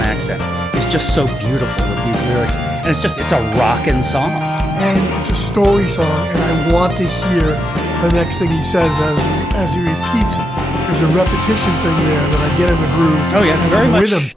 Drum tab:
CC |----------------|----------------|----------------|----------------|
HH |o---o---o---o---|o---o---o---o---|o---o---o---o---|o---o---o-------|
SD |----o-------o---|----o-------o---|----o-------o---|----o-------oooo|
BD |o-----o---o---o-|------o---o---o-|o-----o---o---o-|------o---o-----|

CC |x---------------|
HH |----o---o---o---|
SD |----o-------o---|
BD |o-----o-o-------|